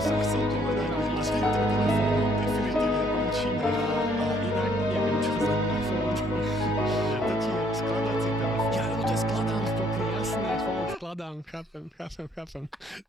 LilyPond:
<<
  \new Staff \with { instrumentName = "Grand piano" } { \time 4/4 \key gis \phrygian \tempo 4 = 66 << { <gis' dis''>4. <a' fis''>8 <gis' e''>4 <gis' dis''>4 | <a' eis''>4. <g' dis''>8 <dis' b'>4 r8 <fis' dis''>8 | <a' e''>4. <cis'' a''>8 <cis'' g''>4. <a' fis''>8 | } \\ { \tuplet 3/2 { gis,8 b8 b'8 dis'8 dis''8 b'8 dis8 b8 b'8 dis'8 dis''8 b'8 } | \tuplet 3/2 { g,8 ais8 dis''8 ais'8 dis''8 dis'8 gis,8 b8 dis''8 b'8 gis''8 dis''8 } | \tuplet 3/2 { a,8 a8 cis''8 a'8 e''8 cis''8 a,8 a8 cis''8 a'8 e''8 cis''8 } | } >> }
  \new Staff \with { instrumentName = "Violin section" } { \time 4/4 \key gis \phrygian b'4 gis'4 gis'4 b'4 | ais'4 bis'4 b'4 b'4 | a'2 a'2 | }
  \new Staff \with { instrumentName = "Violin section" } { \time 4/4 \key gis \phrygian dis'8 cis'8 dis'2 dis'4 | dis'8 d'8 dis'2 dis'4 | cis'2 cis'2 | }
  \new Staff \with { instrumentName = "Viola section" } { \clef bass \time 4/4 \key gis \phrygian gis4 b8 b4. b4 | ais4 a8 ais8 gis8 fis8 gis4 | e2 e2 | }
  \new Staff \with { instrumentName = "Cello section" } { \clef bass \time 4/4 \key gis \phrygian gis,1 | g,2 gis,2 | a,1 | }
  \new Staff \with { instrumentName = "Double bass section" } { \clef bass \time 4/4 \key gis \phrygian gis,,1 | g,,2 gis,,2 | a,,1 | }
>>